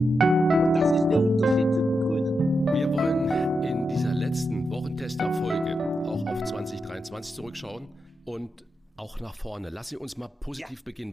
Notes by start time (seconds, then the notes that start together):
Already playing: B2 A3 D4
0.21 E3 G3 D4 F#4 F#5
0.50 E4 E5
0.82 D4 D5
1.13 A2 G3 C4 A4
1.17 A3
1.43 C5
1.48 C4
2.39 D3 F#3 C4
2.67 D5
2.73 D4
2.98 E5
3.03 E4
3.31 F#5
3.35 F#4
3.96 C3 E3 B3
5.20 E3 G3 D4 F#4 F#5
5.50 E4 E5
5.80 D5
5.84 D4
6.14 A2 G3 C4
6.27 F#5
6.31 F#4
6.42 E5
6.46 E4
7.39 D3 F#3 C4
8.95 C3 E3 B3
9.57 B2 A3 D4